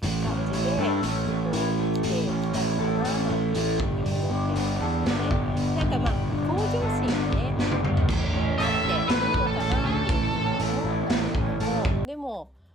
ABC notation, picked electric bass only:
X:1
M:4/4
L:1/8
Q:1/4=119
K:Amix
V:1 name="Picked electric bass" clef=bass
A,,, A,,, A,,, G,, A,,, A,,, A,,,2 | A,,, A,,, A,,, A,,, A,,, A,,, A,,, G,,, | G,,, G,,, G,,, E,, G,,, G,,, G,,,2 | G,,, G,,, G,,, G,,, G,,, G,,, G,,, G,,, |
A,,, A,,, A,,, A,,, A,,, A,,, A,,, D,, | A,,, A,,, A,,, A,,, A,,, A,,, A,,, G,,, |]